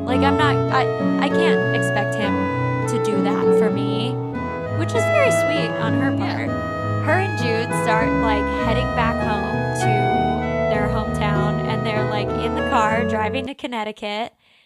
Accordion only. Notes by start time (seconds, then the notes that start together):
0.11 A4
0.69 D#5
1.31 C#5
2.23 B4
2.85 A4
3.45 A4
4.33 B4
4.65 D#5
4.94 E5
5.56 C#5
6.47 D#5
7.08 G#5
7.70 B4
8.59 D#5
9.20 G#5
9.81 F#5
10.41 E5
10.72 D#5
11.96 B4
12.27 A4
12.58 C#5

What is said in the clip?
Like, I'm not, I, I can't expect him to do that for me, which is very sweet on her Yeah. part. Her and Jude start like heading back home to their hometown and they're like in the car driving to Connecticut.